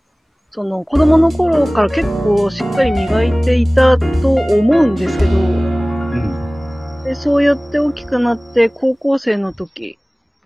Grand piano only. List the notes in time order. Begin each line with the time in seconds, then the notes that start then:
0.96 D#3 F#3 C#4 F4
1.53 D#3 F#3 C#4 D#4 A4
1.68 A#4
1.90 C#5
2.02 D3 G#3 A#3 F#4 D5
2.59 D3 G#3 A#3 F#4 F5
2.75 F#5
2.97 F5
3.08 D#3 F#3 C#4 F4 D#5
3.31 A#4
4.01 D#3 F#3 C#4 F4
4.37 F5
4.51 D#5
4.71 D#3 F#3 C#4 F4 C#5
5.05 D#3 F#3 C#4 F4
5.18 D#2 C#3 F#3 F4 D#5
5.55 G#4
5.62 C#5
5.71 F5
5.80 G#5
5.90 C#6
6.01 F6
6.12 G#6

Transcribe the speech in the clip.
その、子供の頃から結構しっかり磨いていたと思うんですけど、うん。で、そうやって大きくなって、高校生の時